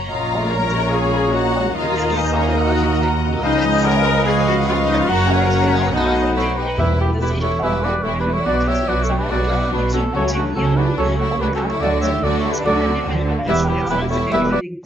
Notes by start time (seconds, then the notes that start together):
Already playing: C#5 A#5
0.08 A#1 A#2 A#3 C#4 F4 C#5 D#5 F5 A#5
0.49 A#4 C#5 A#5
0.71 C#6
0.91 G#4 C#5 F5 G#5 C#6
1.12 B5
1.32 F#4 C#5 D#5 F#5 A#5
1.54 C#5
1.74 D#2 D#4 F4 A#4 D#5 F5 A#5
2.17 D#4 D#5 F5 G#5
2.38 C#4 C#5
2.49 D#4 D#5
2.58 F#4 D#5 F#5
2.80 A#5
3.01 A#4 F#5 A#5
3.42 C#2 C#3 F3 G#3 C#4 D#4 B4 D#5 F5 G#5
3.65 D#5
3.84 A#4 C#5 G#5 A#5
4.05 D#5
4.26 C#3 F3 G#3 C#4 G#4 D#5 F5 G#5 C#6
4.47 F#4 F#5
4.68 C#3 F3 G#3 C#4 F4 D#5 F5
4.89 D#4 D#5
5.00 F4 F5
5.09 F#1 F#2 C#3 F#3 A#3 F#4 A#4 F#5 A#5
5.30 C#4 C#5
5.92 B1 B2 F#3 A3 D#4 F#4 D#5 F#5 A5 B5
6.34 E4 A4 C#5 B5
6.56 D#4 G4 B4 G5
6.77 E1 E2 B2 G3 B3 E4 G4 B4 E5
7.00 G3 B3 E4 G4
7.21 E1 E2 G3 B3 E4 G4 B4
7.41 G3 B3 E4 A4 C#5
7.63 E1 E2 B2 G3 B3 E4 G4 B4 E5
7.83 G3 B3 E4 F#4 B4 D5
8.03 E1 E2 G3 B3 E4 A4 C#5
8.18 D4 G4 B4
8.26 G3 B3 E4
8.32 E4 A4 C#5
8.45 B1 B2 F#3 B3 D4 F#4 B4 D5
8.66 F#3 B3 D4 F#4 G4 C#5 E5
8.88 B1 B2 F#3 B3 D4 F#4 B4 D5
9.04 E4 A4 C#5
9.09 F#3 B3 D4 F#4
9.18 D4 G4 B4
9.31 B1 B2 F#3 B3 D4 F#4 B4 D5
9.50 F#3 B3 D4 F#4
9.71 B1 B2 F#3 B3 D4 F#4 B4
9.92 F#3 B3 C#4 D4 F#4 A4
10.13 C#2 C#3 F#3 A3 C#4 F#4 A4 C#5
10.34 F#3 A3 C#4 D4 F#4
10.55 C#2 C#3 F#3 A3 C#4 F#4 A4
10.77 F#3 A3 C#4 D4 F#4 G4 B4
10.96 C#2 C#3 F#3 A3 C#4 F#4 A4 C#5
11.17 F#3 A3 C#4 E4 F#4 A4 C#5
11.38 C#2 C#3 F#3 A3 C#4 D4 F#4 G4 B4
11.53 C#4 F#4 A4
11.62 F#3 A3 C#4 F#4
11.66 E4 A4 C#5
11.80 D2 A2 D3 F#3 A3 F#4 A4 D5
12.01 F#3 A3 F#4 G4 C#5 E5
12.22 D2 D3 F#3 A3 F#4 A4 D5
12.37 E4 A4 C#5
12.45 F#3 A3 F#4
12.52 D4 G4 B4
12.65 D2 A2 D3 F#3 A3 F#4 A4 D5
12.86 F#3 A3 F#4
13.06 D2 D3 F#3 A3 F#4
13.27 F#3 A3 F#4
13.47 E1 E2 E3 G3 B3 E4 G4 B4 E5
13.68 G3 B3 E4 G4
13.89 E1 E2 G3 B3 E4 G4 B4
14.09 G3 B3 E4 A4 C#5
14.30 E1 E2 E3 G3 B3 E4 G4 B4 E5
14.50 G3 B3 E4 F#4 B4 D5